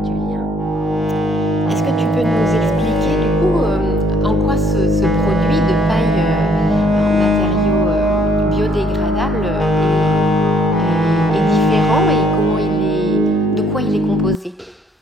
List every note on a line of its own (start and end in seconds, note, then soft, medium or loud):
0.00 13.56 G#1 medium
0.00 13.54 G#3 medium
0.00 14.35 D#4 medium
0.00 5.90 A#4 medium
0.54 1.68 D#3 medium
1.67 2.22 E3 loud
2.23 2.80 E3 loud
2.78 3.92 D#3 loud
5.03 6.71 E3 loud
5.58 13.56 G#4 medium
6.70 7.56 G#3 loud
7.56 7.85 G#3 medium
7.85 8.68 G#3 medium
9.60 10.74 D#3 loud
10.73 11.32 E3 loud
11.30 12.99 D#3 loud
13.57 14.35 G#1 medium
13.57 14.35 G#3 medium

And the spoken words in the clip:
du lien. Est-ce que tu peux nous expliquer du coup euh, en quoi ce, produit de paille euh, en matériaux euh, biodégradables est, est, différent et comment il est, de quoi il est composé?